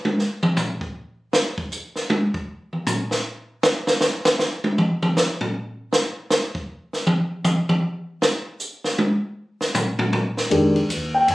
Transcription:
0.05 high tom
0.19 snare
0.43 mid tom
0.57 floor tom, hi-hat pedal
0.81 kick
1.33 snare
1.58 kick
1.72 hi-hat pedal
1.96 snare
2.10 high tom
2.34 kick
2.73 mid tom
2.87 floor tom, hi-hat pedal
3.11 snare
3.63 snare
3.87 snare
4.01 snare, hi-hat pedal
4.25 snare
4.39 snare
4.64 high tom
4.78 mid tom
5.03 mid tom
5.17 snare, hi-hat pedal
5.41 floor tom
5.93 snare
6.30 snare, hi-hat pedal
6.55 kick
6.93 snare
7.07 mid tom
7.45 hi-hat pedal, mid tom
7.69 mid tom
8.22 snare
8.60 hi-hat pedal
8.84 snare
8.98 high tom
9.61 snare
9.75 floor tom, hi-hat pedal
9.99 floor tom
10.13 floor tom
10.37 snare
10.50 upright bass F2, grand piano D#3 G#3 D4 G4, ride
10.76 ride
10.89 upright bass D#2, hi-hat pedal, ride
11.14 grand piano G5
11.28 upright bass G2, grand piano G#5, ride

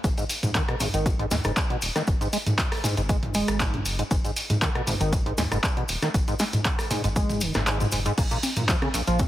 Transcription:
0.04 analog synth bass G#1, acid bass G#2, kick, closed hi-hat, maracas
0.18 acid bass G#2, closed hi-hat, maracas
0.29 open hi-hat, maracas
0.43 analog synth bass G#2, closed hi-hat, mid tom, maracas
0.55 acid bass D#3, kick, clap, closed hi-hat, maracas
0.68 acid bass B2, cross-stick, closed hi-hat
0.80 acid bass G#1, mid tom, open hi-hat, maracas
0.94 analog synth bass G#1, acid bass D#3, closed hi-hat, maracas
1.06 acid bass G#2, kick, closed hi-hat, maracas
1.19 acid bass G#2, closed hi-hat
1.31 analog synth bass D#2, acid bass G#3, snare, mid tom, open hi-hat, maracas
1.44 analog synth bass F#1, acid bass G#2, cross-stick, closed hi-hat, maracas
1.57 kick, clap, closed hi-hat, maracas
1.70 acid bass B2, closed hi-hat
1.82 analog synth bass D#1, open hi-hat, maracas
1.96 acid bass D#3, cross-stick, snare, closed hi-hat, maracas
2.07 analog synth bass G#1, kick, closed hi-hat, maracas
2.21 acid bass G#2, closed hi-hat, maracas
2.33 acid bass G#3, open hi-hat, maracas
2.46 analog synth bass G#2, closed hi-hat, mid tom, maracas
2.58 kick, clap, closed hi-hat, maracas
2.72 cross-stick, open hi-hat
2.84 acid bass G#2, snare, mid tom, open hi-hat, maracas
2.97 analog synth bass G#1, acid bass G#2, closed hi-hat, maracas
3.09 acid bass G#3, kick, closed hi-hat, maracas
3.23 closed hi-hat, mid tom
3.34 analog synth bass D#1, acid bass G#3, open hi-hat, maracas
3.48 analog synth bass G#1, cross-stick, closed hi-hat, maracas
3.60 acid bass G#2, kick, clap, closed hi-hat, maracas
3.74 acid bass F#2, closed hi-hat, mid tom
3.85 analog synth bass F#1, open hi-hat, maracas
3.99 acid bass G#2, closed hi-hat, maracas
4.11 analog synth bass G#1, acid bass G#2, kick, closed hi-hat, maracas
4.24 acid bass G#2, closed hi-hat, maracas
4.36 open hi-hat, maracas
4.50 analog synth bass G#2, closed hi-hat, mid tom, maracas
4.62 acid bass D#3, kick, clap, closed hi-hat, maracas
4.75 acid bass B2, cross-stick, closed hi-hat
4.87 acid bass G#1, mid tom, open hi-hat, maracas
5.00 analog synth bass G#1, acid bass D#3, closed hi-hat, maracas
5.13 acid bass G#2, kick, closed hi-hat, maracas
5.26 acid bass G#2, closed hi-hat
5.38 analog synth bass D#2, acid bass G#3, snare, mid tom, open hi-hat, maracas
5.51 analog synth bass F#1, acid bass G#2, cross-stick, closed hi-hat, maracas
5.63 kick, clap, closed hi-hat, maracas
5.77 acid bass B2, closed hi-hat
5.89 analog synth bass D#1, open hi-hat, maracas
6.02 acid bass D#3, cross-stick, snare, closed hi-hat, maracas
6.14 analog synth bass G#1, kick, closed hi-hat, maracas
6.28 acid bass G#2, closed hi-hat, maracas
6.39 acid bass G#3, snare, open hi-hat, maracas
6.53 analog synth bass G#2, closed hi-hat, mid tom, maracas
6.65 kick, clap, closed hi-hat, maracas
6.79 cross-stick, open hi-hat, maracas
6.91 acid bass G#2, snare, mid tom, open hi-hat, maracas
7.04 analog synth bass G#1, acid bass G#2, closed hi-hat, maracas
7.16 acid bass G#3, kick, closed hi-hat, maracas
7.30 closed hi-hat, mid tom, maracas
7.41 analog synth bass D#1, acid bass D#3, open hi-hat, maracas
7.54 analog synth bass G#1, acid bass G#2, cross-stick, snare, closed hi-hat, maracas
7.67 acid bass G#2, clap, closed hi-hat, maracas
7.80 acid bass G#2, closed hi-hat, mid tom, maracas
7.92 analog synth bass F#1, acid bass G#2, open hi-hat, maracas
8.05 acid bass G#2, closed hi-hat, maracas
8.18 analog synth bass A#1, acid bass A#2, kick, closed hi-hat, crash, maracas
8.31 acid bass A#2, closed hi-hat, maracas
8.43 open hi-hat, high conga, maracas
8.56 analog synth bass A#2, closed hi-hat, mid tom, maracas
8.68 acid bass F3, kick, clap, closed hi-hat, maracas
8.82 acid bass C#3, cross-stick, closed hi-hat, high conga
8.94 acid bass A#1, open hi-hat, maracas
9.07 analog synth bass A#1, acid bass F3, closed hi-hat, maracas
9.19 acid bass A#2, kick, closed hi-hat, high conga, maracas

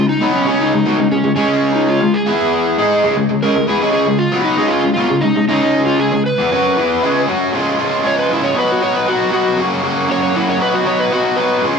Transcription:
Already playing: overdriven electric guitar C#3 G#3
0.09 electric slide guitar D#4
0.21 overdriven electric guitar B2 F#3 B3
0.36 electric slide guitar C#4
0.46 overdriven electric guitar C#3 G#3 C#4
0.61 electric slide guitar D#4
0.73 overdriven electric guitar C#3 G#3
0.85 overdriven electric guitar B2 F#3
0.99 overdriven electric guitar C#3 G#3
1.11 overdriven electric guitar C#3 G#3, electric slide guitar C#4
1.24 overdriven electric guitar C#3 G#3
1.36 overdriven electric guitar C#3 G#3 C#4, electric slide guitar C#4
1.75 electric slide guitar D#4
1.88 electric slide guitar F4
2.01 overdriven electric guitar C#3 G#3
2.14 electric slide guitar G#4
2.26 overdriven electric guitar E3 B3 E4
2.78 overdriven electric guitar G#3 D#4 G#4
3.03 overdriven electric guitar C#3 G#3
3.16 overdriven electric guitar C#3 G#3
3.29 overdriven electric guitar C#3 G#3
3.42 overdriven electric guitar C#3 G#3, electric slide guitar A#4
3.55 overdriven electric guitar C#3 G#3
3.67 overdriven electric guitar E3 B3, electric slide guitar G#4
3.80 overdriven electric guitar C#3 G#3 C#4
3.93 electric slide guitar G#4
4.06 overdriven electric guitar C#3 G#3
4.18 electric slide guitar F4
4.32 overdriven electric guitar B2 F#3 B3
4.44 electric slide guitar D#4
4.56 overdriven electric guitar C#3 G#3 C#4
4.68 electric slide guitar F4
4.83 overdriven electric guitar C#3 G#3
4.94 overdriven electric guitar B2 F#3, electric slide guitar F4
5.09 overdriven electric guitar C#3 G#3
5.21 overdriven electric guitar C#3 G#3, electric slide guitar D#4
5.35 overdriven electric guitar C#3 G#3
5.49 overdriven electric guitar C#3 G#3 C#4, electric slide guitar D#4
5.86 electric slide guitar F4
5.99 electric slide guitar G#4
6.12 overdriven electric guitar C#3 G#3
6.26 electric slide guitar B4
6.38 overdriven electric guitar E3 B3
6.52 overdriven electric guitar F#3 C#4 F#4
6.77 overdriven electric guitar E3 B3 E4
7.03 overdriven electric guitar C#3 G#3 C#4
7.27 overdriven electric guitar F#3 C#4 F#4
7.53 overdriven electric guitar C#3 F3 G#3 C#4 F4
7.78 overdriven electric guitar C#3 F3 G#3 C#4 F4
8.03 overdriven electric guitar C#3 F3 G#3 C#4 F4, electric slide guitar C#5
8.19 electric slide guitar B4
8.30 overdriven electric guitar C#3 F3 G#3 C#4 F4, electric slide guitar E4
8.44 electric slide guitar C#5
8.54 overdriven electric guitar B2 F#3 B3 D#4 F#4
8.59 electric slide guitar B4
8.72 electric slide guitar F#4
8.80 overdriven electric guitar B2 F#3 B3 D#4 F#4, electric slide guitar C#5
8.96 electric slide guitar B4
9.05 overdriven electric guitar B2 F#3 B3 D#4 F#4, electric slide guitar F#4
9.31 overdriven electric guitar B2 F#3 B3 D#4 F#4, electric slide guitar F#4
9.56 overdriven electric guitar F#2 C#3 F#3 A#3 C#4 F#4
9.82 overdriven electric guitar F#2 C#3 F#3 A#3 C#4 F#4
10.07 overdriven electric guitar F#2 C#3 F#3 A#3 C#4 F#4
10.11 electric slide guitar C#5
10.23 electric slide guitar C#5
10.33 overdriven electric guitar F#2 C#3 F#3 A#3 C#4 F#4, electric slide guitar E4
10.49 electric slide guitar C#5
10.59 overdriven electric guitar B2 F#3 B3 D#4 F#4, electric slide guitar B4
10.74 electric slide guitar F#4
10.85 overdriven electric guitar B2 F#3 B3 D#4 F#4, electric slide guitar C#5
10.99 electric slide guitar B4
11.11 overdriven electric guitar B2 F#3 B3 D#4 F#4, electric slide guitar F#4
11.36 overdriven electric guitar B2 F#3 B3 D#4 F#4, electric slide guitar B4
11.62 overdriven electric guitar C#3 F3 G#3 C#4 F4

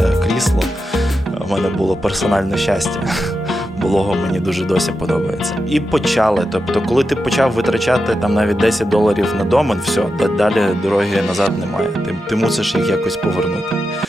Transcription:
Already playing: synth pluck F3 G#3, analog synth pad B3 G#4 D#5 G#5
0.00 sub bass F2, synth pluck B3 G#4, soft synth lead A#4
0.14 shaker
0.30 clean electric guitar G#3 B3 F4, closed hi-hat
0.46 synth pluck F3 G#3 B3 G#4, kick, cross-stick, shaker
0.62 finger snap, snare, closed hi-hat, shaker
0.78 shaker
0.93 sub bass C#2, synth pluck F3 G#3 B3 G#4, clean electric guitar G#3 B3 F4, soft synth lead A#4, closed hi-hat, shaker
1.10 snare, shaker
1.26 analog synth pad D#2 D#3 F#3 F5, synth pluck D#3 F#3 A#3 F4
1.57 clean electric guitar F#3 A#3 F4, soft synth lead G#4
1.73 synth pluck D#3 F#3 A#3 F4
2.06 soft synth lead A#4
2.21 synth pluck D#3 F#3 A#3 F4, clean electric guitar F#3 A#3 F4, soft synth lead G#4
2.53 synth pluck D#3 F#3 A#3 F4, soft synth lead A#4
2.85 clean electric guitar F#3 A#3 F4
3.01 synth pluck D#3 F#3 A#3 F4, muted clean electric guitar stroke
3.17 soft synth lead A#4
3.49 synth pluck D#3 F#3 A#3 F4, clean electric guitar F#3 A#3 F4
3.81 synth pluck D#3 F#3 A#3 F4
4.12 clean electric guitar F#3 A#3 F4, soft synth lead G#4
4.29 synth pluck D#3 F#3 A#3 F4
4.61 soft synth lead A#4
4.76 synth pluck D#3 F#3 A#3 F4, clean electric guitar F#3 A#3 F4, soft synth lead G#4
5.09 synth pluck D#3 F#3 A#3 F4, soft synth lead A#4
5.40 clean electric guitar F#3 A#3 F4
5.56 synth pluck D#3 F#3 A#3 F4
6.04 synth pluck D#3 F#3 A#3 F4, clean electric guitar F#3 A#3 F4, soft synth lead A#4
6.36 analog synth pad F2 F3 B3 G#4, synth pluck F3 G#3 B3 G#4
6.68 clean electric guitar G#3 B3 F4, soft synth lead G#4
6.84 synth pluck F3 G#3 B3 G#4
7.16 soft synth lead A#4
7.32 synth pluck F3 G#3 B3 G#4, clean electric guitar G#3 B3 F4, soft synth lead G#4
7.64 synth pluck F3 G#3 B3 G#4, soft synth lead A#4
7.96 clean electric guitar G#3 B3 F4
8.12 synth pluck F3 G#3 B3 G#4, muted clean electric guitar stroke
8.28 soft synth lead A#4
8.59 synth pluck F3 G#3 B3 G#4, clean electric guitar G#3 B3 F4
8.92 synth pluck F3 G#3 B3 G#4, analog synth pad A#4
9.23 clean electric guitar G#3 B3 F4, soft synth lead G#4
9.39 synth pluck F3 G#3 B3 G#4
9.72 soft synth lead A#4
9.87 synth pluck F3 G#3 B3 G#4, clean electric guitar G#3 B3 F4, soft synth lead G#4
10.19 synth pluck F3 G#3 B3 G#4, soft synth lead G#4, reverse cymbal
10.51 clean electric guitar G#3 B3 F4
10.67 synth pluck F3 G#3 B3 G#4
11.15 synth pluck F3 G#3 B3 G#4, clean electric guitar G#3 B3 F4, soft synth lead B4
11.47 synth pluck D#3 F#3 A#3 F4, analog synth pad A#4 D#5 F5 D#6
11.79 soft synth lead G#4
11.95 synth pluck D#3 F#3 A#3 F4
12.27 soft synth lead A#4
12.43 synth pluck D#3 F#3 A#3 F4, soft synth lead G#4
12.75 synth pluck D#3 F#3 A#3 F4, soft synth lead A#4
13.23 synth pluck D#3 F#3 A#3 F4
13.39 soft synth lead A#4
13.71 synth pluck D#3 F#3 A#3 F4

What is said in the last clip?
крісло у мене було персональне щастя. Булого мені дуже досі подобається. І почали. Тобто, коли ти почав витрачати там навіть 10 доларів на домен, все, далі дороги назад немає. Ти, Ти мусиш їх якось повернути